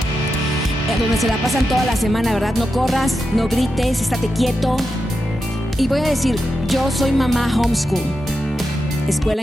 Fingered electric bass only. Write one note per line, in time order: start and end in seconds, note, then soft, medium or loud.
0.02 0.25 D2 medium
0.34 0.57 D2 medium
0.65 0.88 D2 medium
0.97 1.20 D2 medium
1.28 1.52 D2 medium
1.61 1.84 C2 medium
1.92 2.21 E1 medium
2.24 2.53 E1 medium
2.56 2.85 E1 medium
2.88 3.17 E1 medium
3.19 3.48 E1 medium
3.51 3.80 E1 medium
3.83 4.42 A1 medium
4.46 4.75 A1 medium
4.78 5.07 A1 medium
5.09 5.38 A1 medium
5.41 5.70 A1 medium
5.73 6.02 E1 medium
6.05 6.34 E1 medium
6.37 6.66 E1 medium
6.68 6.97 E1 medium
7.00 7.29 E1 medium
7.33 7.61 E1 medium
7.64 8.23 D2 medium
8.29 8.57 D2 medium
8.60 8.88 D2 medium
8.92 9.20 D2 medium
9.22 9.34 D#2 medium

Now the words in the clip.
Eh, donde se la pasan toda la semana, ¿verdad? No corras, no grites, estate quieto, y voy a decir, yo soy mamá homeschool, escuela